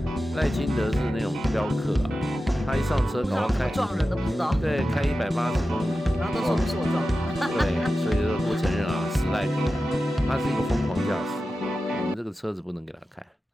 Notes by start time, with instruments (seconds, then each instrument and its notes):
Already playing: reed electric piano E3 B3 F#4 G4 C#5 D5 E5
0.05 reed electric piano E3 B3 F#4 G4 D5, clean electric guitar G3 D4 F#4 B4
0.16 fingered electric bass E2, muted clean electric guitar stroke, open hi-hat, muted conga
0.33 muted clean electric guitar stroke
0.42 fingered electric bass C2, kick, snare, closed hi-hat, high conga
0.56 reed electric piano E3 B3 F#4 G4 D5, muted clean electric guitar stroke, high conga
0.67 fingered electric bass C#2, clean electric guitar G3 D4 F#4 B4, open hi-hat, high conga
0.84 muted clean electric guitar stroke
0.93 fingered electric bass D2, reed electric piano D3 A3 C4 E4 F#4 B4, clean electric guitar F#3 C4 E4, kick, closed hi-hat, muted conga
0.97 clean electric guitar B4
1.10 muted clean electric guitar stroke
1.19 fingered electric bass D3, muted clean electric guitar stroke, open hi-hat
1.35 clean electric guitar F#3 C4 E4 B4
1.44 fingered electric bass D2, reed electric piano D3 A3 C4 E4 F#4 B4, kick, snare, closed hi-hat, high conga
1.60 clean electric guitar F#3 C4 E4 B4
1.70 reed electric piano D3 A3 C4 E4 F#4 B4, fingered electric bass D3, muted clean electric guitar stroke, open hi-hat, muted conga
1.85 fingered electric bass D3, muted clean electric guitar stroke
1.95 fingered electric bass D2, muted clean electric guitar stroke, kick, closed hi-hat, muted conga, low conga
2.10 reed electric piano D3 A3 C4 E4 F#4 B4, clean electric guitar F#3 C4 E4 B4
2.20 fingered electric bass D3, clean electric guitar F#3 C4 E4 B4, reed electric piano A5, open hi-hat, muted conga, low conga
2.35 reed electric piano A4 F#5, muted clean electric guitar stroke
2.46 fingered electric bass F#1, reed electric piano E5, muted clean electric guitar stroke, kick, snare, closed hi-hat, high conga
2.60 reed electric piano D4 B4, muted clean electric guitar stroke, high conga
2.71 fingered electric bass G1, reed electric piano G3 D4 F#4 A4 B4, clean electric guitar A3 D4 F#4 B4, open hi-hat, high conga
2.86 clean electric guitar A3 D4 F#4 B4
2.97 clean electric guitar A3 D4 F#4 B4, kick, closed hi-hat, muted conga
3.11 muted clean electric guitar stroke
3.23 fingered electric bass G2, muted clean electric guitar stroke, open hi-hat
3.37 clean electric guitar A3 D4 F#4 B4
3.49 fingered electric bass G1, reed electric piano B4 G5, muted clean electric guitar stroke, kick, snare, closed hi-hat, high conga
3.63 clean electric guitar A3 D4 F#4 B4, reed electric piano A4 F#5
3.74 fingered electric bass G2, muted clean electric guitar stroke, open hi-hat, muted conga
3.89 fingered electric bass G2, reed electric piano F#4 D5, muted clean electric guitar stroke
4.00 fingered electric bass B1, reed electric piano B2 B3 E4 A4 C#5, muted clean electric guitar stroke, kick, closed hi-hat, muted conga
4.14 reed electric piano B2 B3 E4 A4 C#5, clean electric guitar C#4 E4 B4
4.19 clean electric guitar A3
4.26 fingered electric bass B2, muted clean electric guitar stroke, open hi-hat, muted conga
4.43 muted clean electric guitar stroke
4.51 fingered electric bass D2, muted clean electric guitar stroke, kick, high tom, high conga
4.65 reed electric piano B2 B3 E4 A4 C#5, muted clean electric guitar stroke, high conga
4.78 fingered electric bass D#2, clean electric guitar A3 C#4 E4 B4, mid tom, high conga
4.93 clean electric guitar A3 C#4 E4 B4, floor tom
5.03 fingered electric bass E2, reed electric piano E3 B3 F#4 G4 D5, clean electric guitar G3 D4 F#4 B4, string section B3 G4 D5, kick, closed hi-hat, muted conga
5.20 muted clean electric guitar stroke
5.30 fingered electric bass E3, muted clean electric guitar stroke, open hi-hat
5.42 reed electric piano E3 B3 F#4 G4 D5, clean electric guitar F#4 B4
5.46 clean electric guitar G3 D4
5.55 fingered electric bass E2, muted clean electric guitar stroke, kick, snare, closed hi-hat, high conga
5.69 clean electric guitar G3 D4 F#4 B4
5.79 reed electric piano E3 B3 F#4 G4 D5, fingered electric bass E3, open hi-hat, muted conga
5.96 muted clean electric guitar stroke
6.05 fingered electric bass E2, reed electric piano E3 B3 F#4 G4 D5, muted clean electric guitar stroke, kick, closed hi-hat, muted conga, low conga
6.22 clean electric guitar G3 D4 F#4 B4
6.33 fingered electric bass E3, clean electric guitar G3 D4 F#4 B4, open hi-hat, muted conga
6.45 reed electric piano E3 B3 F#4 G4 D5, fingered electric bass E3, muted clean electric guitar stroke
6.57 fingered electric bass E2, muted clean electric guitar stroke, kick, snare, closed hi-hat, high conga
6.73 muted clean electric guitar stroke
6.82 reed electric piano E3 B3 F#4 G4 E5, fingered electric bass E3, clean electric guitar G3 D4 F#4 B4, open hi-hat, high conga
7.00 clean electric guitar G3 D4 F#4 B4
7.08 fingered electric bass E2, reed electric piano E3 B3 F#4 G4 D5, clean electric guitar G3 D4 F#4 B4, kick, closed hi-hat, muted conga
7.26 muted clean electric guitar stroke
7.35 fingered electric bass E3, muted clean electric guitar stroke, open hi-hat
7.48 reed electric piano E3 B3 F#4 G4 A4, clean electric guitar B4
7.52 clean electric guitar G3 D4 F#4
7.61 fingered electric bass E2, muted clean electric guitar stroke, kick, snare, closed hi-hat, high conga
7.76 clean electric guitar G3 D4 F#4 B4
7.85 reed electric piano E3 B3 F#4 G4 D5, fingered electric bass E3, muted clean electric guitar stroke, open hi-hat, muted conga
8.02 muted clean electric guitar stroke
8.11 fingered electric bass E2, reed electric piano E3 B3 F#4 G4 D5, muted clean electric guitar stroke, kick, closed hi-hat, muted conga, low conga
8.28 clean electric guitar G3 D4 F#4 B4
8.39 fingered electric bass E3, muted clean electric guitar stroke, open hi-hat, muted conga
8.51 reed electric piano E3 B3 F#4 G4 D5, fingered electric bass E3, muted clean electric guitar stroke
8.63 fingered electric bass E2, muted clean electric guitar stroke, kick, snare, closed hi-hat, high conga
8.79 muted clean electric guitar stroke
8.88 reed electric piano E3 B3 F#4 G4 D5, fingered electric bass E3, clean electric guitar G3 D4 F#4, open hi-hat, high conga
8.93 clean electric guitar B4
9.06 clean electric guitar G3 D4 F#4 B4
9.15 fingered electric bass D2, reed electric piano D3 A3 C4 E4 F#4 B4, string section C4 B4 E5, clean electric guitar C4 E4 F#4 B4, kick, closed hi-hat
9.32 muted clean electric guitar stroke
9.41 fingered electric bass D3, muted clean electric guitar stroke, open hi-hat
9.56 reed electric piano D3 A3 C4 E4 F#4 B4, clean electric guitar C4 E4 F#4 B4
9.67 fingered electric bass D2, muted clean electric guitar stroke, kick, snare, closed hi-hat, high conga
9.84 clean electric guitar C4 E4 F#4 B4
9.91 reed electric piano D3 A3 C4 E4 F#4 B4, fingered electric bass D3, open hi-hat, muted conga
9.96 muted clean electric guitar stroke
10.11 muted clean electric guitar stroke
10.18 fingered electric bass D2, reed electric piano D3 A3 C4 E4 F#4 B4, kick, muted conga, low conga
10.22 muted clean electric guitar stroke
10.35 clean electric guitar C4 E4 F#4 B4
10.45 fingered electric bass D3, clean electric guitar C4 E4 F#4 B4, open hi-hat, muted conga
10.57 reed electric piano D3 A3 C4 E4 F#4 B4, fingered electric bass D3, muted clean electric guitar stroke
10.69 fingered electric bass D2, muted clean electric guitar stroke, kick, snare, closed hi-hat, high conga
10.86 muted clean electric guitar stroke
10.95 fingered electric bass G2, reed electric piano G3 D4 F#4 A4 B4, clean electric guitar A3 D4 F#4, string section B3 A4 D5, open hi-hat, high conga
10.99 clean electric guitar B4
11.12 clean electric guitar A3 D4 F#4 B4
11.23 clean electric guitar A3 D4 F#4 B4
11.37 muted clean electric guitar stroke
11.49 muted clean electric guitar stroke
11.61 reed electric piano G3 D4 F#4 A4 B4, clean electric guitar A3 D4 F#4 B4
11.75 muted clean electric guitar stroke
11.89 clean electric guitar A3 D4 F#4 B4
11.98 reed electric piano G3 D4 F#4 A4 C#5, muted clean electric guitar stroke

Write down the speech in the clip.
赖清德是那种镖客啊。他一上车，搞到开撞人都不知道。对，开一百八十公里， 然后都说不是我撞的。对，所以说都承认啊， 死赖皮啊，他是一个疯狂驾驶啊。我们这个车子不能给他开，